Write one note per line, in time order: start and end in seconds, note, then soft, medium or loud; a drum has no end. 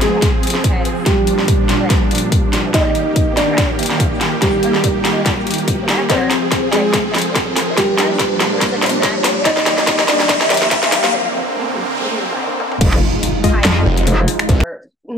0.00 2.71 F3 medium
0.00 0.25 G#3 medium
0.00 1.04 C4 medium
0.00 1.04 G#4 medium
0.00 0.25 G#4 medium
0.00 snare soft
0.00 closed hi-hat medium
0.00 riser medium
0.22 kick loud
0.22 snare medium
0.22 closed hi-hat medium
0.43 closed hi-hat soft
0.47 closed hi-hat medium
0.50 closed hi-hat medium
0.55 snare soft
0.64 kick medium
0.64 closed hi-hat medium
0.85 closed hi-hat medium
1.06 2.72 A#2 medium
1.06 2.66 G3 medium
1.06 2.72 D4 medium
1.06 2.66 G4 medium
1.06 kick medium
1.06 snare medium
1.06 closed hi-hat medium
1.27 closed hi-hat medium
1.39 snare soft
1.48 kick loud
1.48 closed hi-hat medium
1.69 snare medium
1.69 closed hi-hat medium
1.90 kick loud
1.90 snare medium
1.90 closed hi-hat medium
2.11 closed hi-hat soft
2.15 closed hi-hat medium
2.18 closed hi-hat medium
2.32 kick loud
2.32 closed hi-hat medium
2.53 snare medium
2.53 closed hi-hat medium
2.74 6.06 D#3 medium
2.74 6.06 A#3 medium
2.74 3.29 D#4 medium
2.74 6.06 G4 medium
2.74 3.29 D#5 loud
2.74 kick medium
2.74 snare medium
2.74 closed hi-hat medium
2.95 closed hi-hat medium
3.16 kick loud
3.16 closed hi-hat medium
3.37 3.60 D4 medium
3.37 3.60 D5 medium
3.37 snare medium
3.37 closed hi-hat medium
3.58 kick loud
3.58 snare medium
3.58 closed hi-hat medium
3.79 closed hi-hat soft
3.83 closed hi-hat medium
3.86 closed hi-hat medium
3.90 snare medium
4.00 kick loud
4.00 closed hi-hat medium
4.21 snare medium
4.21 closed hi-hat soft
4.42 6.02 G3 medium
4.42 6.02 G4 medium
4.42 kick loud
4.42 snare medium
4.42 closed hi-hat medium
4.63 closed hi-hat soft
4.74 snare medium
4.84 kick medium
4.84 closed hi-hat medium
5.05 snare medium
5.05 closed hi-hat soft
5.26 kick loud
5.26 snare medium
5.26 closed hi-hat medium
5.47 closed hi-hat soft
5.51 closed hi-hat medium
5.54 closed hi-hat medium
5.58 closed hi-hat soft
5.68 kick loud
5.68 closed hi-hat medium
5.89 snare medium
5.89 closed hi-hat soft
6.10 9.42 F3 medium
6.10 6.65 C4 medium
6.10 7.76 C4 medium
6.10 7.76 G#4 medium
6.10 6.65 C5 loud
6.10 kick loud
6.10 snare medium
6.10 closed hi-hat medium
6.31 snare medium
6.31 closed hi-hat medium
6.52 kick medium
6.52 snare medium
6.52 closed hi-hat medium
6.73 6.96 G#3 medium
6.73 6.96 G#4 medium
6.73 snare medium
6.73 closed hi-hat medium
6.94 kick loud
6.94 snare medium
6.94 closed hi-hat medium
7.15 snare medium
7.15 closed hi-hat soft
7.18 closed hi-hat medium
7.22 closed hi-hat medium
7.36 kick medium
7.36 snare medium
7.36 closed hi-hat medium
7.56 snare medium
7.56 open hi-hat medium
7.77 9.44 A#2 medium
7.77 9.38 G3 medium
7.77 9.44 D4 medium
7.77 9.38 G4 loud
7.77 kick loud
7.77 snare medium
7.77 closed hi-hat medium
7.98 snare medium
7.98 closed hi-hat medium
8.19 kick loud
8.19 snare medium
8.19 closed hi-hat medium
8.40 snare medium
8.40 closed hi-hat medium
8.61 kick loud
8.61 snare medium
8.61 closed hi-hat medium
8.82 snare medium
8.82 closed hi-hat soft
8.86 closed hi-hat medium
8.89 closed hi-hat medium
9.03 kick loud
9.03 snare medium
9.03 closed hi-hat medium
9.24 snare medium
9.24 open hi-hat medium
9.45 11.11 D#3 medium
9.45 12.78 A#3 medium
9.45 10.01 D#4 medium
9.45 11.11 G4 medium
9.45 10.01 D#5 loud
9.45 kick loud
9.45 snare medium
9.45 closed hi-hat medium
9.57 snare medium
9.66 snare medium
9.66 closed hi-hat medium
9.78 snare medium
9.87 kick medium
9.87 snare medium
9.87 closed hi-hat medium
9.99 snare medium
10.08 10.32 D4 medium
10.08 10.32 D5 medium
10.08 snare loud
10.08 closed hi-hat medium
10.20 snare medium
10.29 kick loud
10.29 snare loud
10.29 closed hi-hat medium
10.41 snare medium
10.50 snare loud
10.50 closed hi-hat medium
10.54 closed hi-hat medium
10.57 closed hi-hat medium
10.62 snare medium
10.71 kick loud
10.71 snare loud
10.71 closed hi-hat medium
10.83 snare medium
10.92 snare loud
10.92 open hi-hat loud
11.04 snare medium
11.13 12.79 D3 medium
11.13 12.79 C4 medium
11.13 noise sweep medium
12.60 high tom medium
12.72 mid tom medium
12.81 13.00 F1 loud
12.81 14.64 G#3 medium
12.81 14.64 D#4 medium
12.81 14.64 F4 medium
12.81 kick loud
12.81 closed hi-hat medium
12.81 crash loud
12.81 impact medium
12.93 finger snap soft
13.23 closed hi-hat medium
13.44 13.50 G#3 medium
13.44 13.50 F4 medium
13.44 13.50 D#5 loud
13.44 kick medium
13.44 open hi-hat medium
13.65 13.84 F2 loud
13.65 snare loud
13.65 clap loud
13.65 closed hi-hat medium
13.86 14.05 F1 loud
13.97 closed hi-hat medium
14.07 14.26 F1 loud
14.07 closed hi-hat medium
14.28 open hi-hat medium
14.39 finger snap medium
14.39 closed hi-hat medium
14.49 14.64 C2 loud
14.49 kick loud
14.49 closed hi-hat medium
14.60 finger snap medium